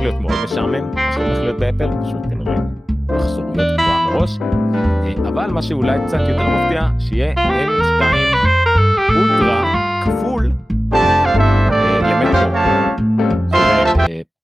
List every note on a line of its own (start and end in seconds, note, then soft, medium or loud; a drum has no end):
0.00 0.27 C2 medium
0.00 0.18 A#3 medium
0.00 0.18 G4 medium
0.00 0.18 C5 medium
0.28 0.60 E2 medium
0.28 0.43 E4 medium
0.28 0.43 A#4 medium
0.28 0.43 D5 medium
0.28 0.43 C6 medium
0.50 0.92 G3 medium
0.50 0.92 C4 medium
0.50 0.92 D4 medium
0.50 0.92 F4 medium
0.50 0.92 A4 medium
0.61 0.92 F2 medium
0.61 0.76 G3 medium
0.61 0.75 D4 medium
0.61 0.75 F4 medium
0.61 0.76 A4 medium
0.93 1.25 D2 medium
0.97 1.18 C4 medium
1.15 1.57 G3 medium
1.15 1.57 D4 medium
1.15 1.49 D4 medium
1.15 1.58 F4 medium
1.15 1.57 A4 loud
1.26 1.46 C2 medium
1.47 muted upright bass stroke soft
1.58 1.91 G1 medium
1.81 2.22 G3 soft
1.81 2.23 C4 medium
1.81 2.23 C#4 medium
1.81 2.23 F4 medium
1.81 2.23 A4 medium
1.92 2.23 A1 medium
2.23 2.35 A#1 medium
2.35 2.45 A1 medium
2.45 2.56 G1 medium
2.45 2.56 G3 medium
2.45 2.56 C4 medium
2.45 2.56 C#4 medium
2.45 2.57 F4 medium
2.45 2.57 A4 medium
2.57 2.76 C2 medium
2.76 muted upright bass stroke soft
2.89 3.21 C#2 medium
3.09 3.52 F3 medium
3.09 3.52 F3 soft
3.09 3.53 C4 soft
3.09 3.52 D4 medium
3.09 3.53 D4 soft
3.09 3.52 E4 medium
3.09 3.53 E4 soft
3.09 3.53 A4 soft
3.09 3.52 C5 loud
3.21 3.53 D2 medium
3.54 3.86 E2 medium
3.54 3.76 D4 medium
3.78 4.07 E4 loud
3.87 4.19 F2 medium
4.08 4.16 F3 medium
4.08 4.16 D4 medium
4.08 4.16 E4 medium
4.08 4.16 C5 loud
4.19 4.51 G#2 medium
4.40 4.82 G3 medium
4.40 4.83 C4 medium
4.40 4.83 D4 medium
4.40 4.83 E4 medium
4.40 4.83 B4 medium
4.52 4.83 A2 medium
4.72 5.15 G3 loud
4.72 5.16 C4 medium
4.72 5.15 D4 loud
4.72 5.15 B4 loud
4.84 5.16 E2 medium
5.16 5.49 D2 medium
5.16 5.67 F#3 soft
5.16 5.67 C4 soft
5.16 5.67 D4 soft
5.16 5.67 D#4 soft
5.16 5.67 A4 medium
5.49 5.81 A1 medium
5.82 6.02 G1 medium
5.82 6.74 F3 medium
5.82 6.73 A#3 medium
5.82 6.02 A#3 medium
5.82 6.74 C4 medium
5.82 6.02 C4 soft
5.82 6.02 D4 medium
5.82 6.02 F4 soft
5.82 6.74 A4 loud
5.82 6.02 A4 medium
6.03 muted upright bass stroke soft
6.14 6.46 F1 medium
6.14 6.40 D4 medium
6.38 6.70 F4 medium
6.47 6.79 C2 medium
6.47 6.67 A#3 medium
6.47 6.67 C4 medium
6.47 6.67 D4 medium
6.47 6.67 F4 medium
6.47 6.67 C5 medium
6.80 7.12 A#1 medium
7.13 7.44 C2 medium
7.36 7.51 F4 medium
7.44 7.77 D2 medium
7.44 7.59 E3 medium
7.44 7.59 A#3 medium
7.44 7.59 C4 medium
7.44 7.59 G4 medium
7.49 7.69 G4 medium
7.68 7.82 A4 loud
7.78 8.09 E2 medium
7.78 8.00 A#4 loud
7.98 8.07 E3 medium
7.98 8.07 A#3 medium
7.98 8.06 C4 medium
7.98 8.07 A4 loud
7.98 8.14 C5 loud
8.10 8.42 C2 medium
8.10 8.35 D5 loud
8.33 8.47 B4 loud
8.43 8.75 F2 medium
8.43 8.65 C5 loud
8.66 8.79 A#4 loud
8.75 8.95 G2 medium
8.75 8.99 A4 loud
8.97 9.11 G4 loud
8.97 muted upright bass stroke soft
9.08 9.40 A2 medium
9.08 9.43 A4 loud
9.28 9.71 F3 loud
9.28 9.70 A3 medium
9.28 9.70 D4 medium
9.28 9.71 G4 loud
9.41 9.73 F2 medium
9.41 9.65 G4 medium
9.63 9.76 E4 medium
9.74 10.05 G2 medium
9.74 10.07 F4 medium
10.06 10.37 D2 medium
10.06 10.25 G3 medium
10.06 10.25 A#3 medium
10.06 10.25 D4 medium
10.06 10.25 F4 medium
10.06 10.25 A4 medium
10.38 10.58 C2 medium
10.59 muted upright bass stroke soft
10.70 11.02 A1 medium
10.91 11.22 C3 medium
10.91 11.22 D3 medium
10.91 11.33 F3 loud
10.91 11.02 G3 medium
10.91 11.33 A3 medium
10.91 11.22 A3 medium
10.91 11.02 C4 medium
10.91 11.33 D4 medium
10.91 11.03 D4 medium
10.91 11.03 F4 medium
10.91 11.34 G4 loud
10.91 11.23 G4 medium
10.91 11.03 A4 medium
10.91 11.23 C5 loud
10.91 11.23 D5 medium
10.91 11.23 A5 loud
11.03 11.33 F1 loud
11.23 11.34 C4 medium
11.23 11.36 D4 medium
11.23 11.36 F4 medium
11.23 11.35 A4 medium
11.23 11.35 C5 medium
11.23 11.36 F5 loud
11.34 11.67 G1 loud
11.34 11.54 G3 medium
11.34 11.65 A3 medium
11.34 11.54 C4 medium
11.34 11.66 C4 medium
11.34 11.54 D4 medium
11.34 11.67 D4 medium
11.34 11.66 E4 medium
11.34 11.55 F4 medium
11.34 11.55 A4 medium
11.34 11.67 A4 medium
11.34 11.67 C5 medium
11.34 11.67 E5 loud
11.66 11.99 A1 medium
11.66 12.00 D3 medium
11.66 12.00 A3 medium
11.66 12.02 C4 medium
11.66 11.97 D4 medium
11.66 12.01 G4 medium
11.66 11.99 A4 medium
11.66 12.02 D5 loud
11.98 12.32 E2 medium
11.98 12.19 C4 medium
11.98 12.19 D4 medium
11.98 12.20 D4 medium
11.98 12.19 F4 medium
11.98 12.20 A4 medium
11.98 12.20 C5 medium
11.98 12.20 F5 loud
12.20 12.63 F3 loud
12.20 12.32 G3 medium
12.20 12.63 A3 loud
12.20 12.32 C4 medium
12.20 12.33 C4 medium
12.20 12.32 C#4 medium
12.20 12.63 C#4 loud
12.20 12.31 E4 medium
12.20 12.32 F4 medium
12.20 12.33 F4 medium
12.20 12.63 G4 loud
12.20 12.33 A4 medium
12.20 12.32 A4 medium
12.20 12.33 E5 medium
12.32 12.64 F2 loud
12.32 12.42 G3 medium
12.32 12.42 C#4 medium
12.32 12.42 F4 medium
12.32 12.42 G4 medium
12.32 12.43 C5 medium
12.32 12.43 F5 loud
12.52 12.95 C#3 medium
12.52 12.94 F3 medium
12.52 12.95 A3 medium
12.52 12.95 G4 medium
12.52 12.95 C#5 medium
12.52 12.95 F5 medium
12.52 12.95 A5 loud
12.65 12.85 G2 loud
12.65 12.85 G3 medium
12.65 12.85 C4 medium
12.65 12.85 C#4 medium
12.65 12.85 F4 medium
12.65 12.85 A4 medium
12.86 muted upright bass stroke soft
12.98 13.30 A2 medium
13.18 13.29 G3 medium
13.18 13.29 C4 medium
13.18 13.29 C#4 medium
13.18 13.30 F4 medium
13.18 13.30 A4 medium
13.30 13.62 F2 loud
13.51 13.82 F3 loud
13.51 13.94 F3 loud
13.51 13.82 A3 loud
13.51 13.82 C4 loud
13.51 13.94 D4 loud
13.51 13.94 F4 loud
13.51 13.82 A4 loud
13.51 13.94 C5 loud
13.51 13.82 E5 loud
13.51 13.82 F5 loud
13.51 13.82 C6 loud
13.62 13.94 D2 loud
13.84 13.89 C3 medium
13.84 13.89 F3 medium
13.84 13.89 A3 medium
13.84 13.90 F4 medium
13.84 13.90 C5 medium
13.84 13.90 E5 medium
13.84 13.90 A5 loud
13.95 14.07 E2 loud
13.95 14.07 A3 medium
13.95 14.07 C4 medium
13.95 14.07 F4 medium
13.95 14.07 G4 medium
13.95 14.07 C5 medium
13.95 14.07 E5 medium
13.95 14.07 G5 medium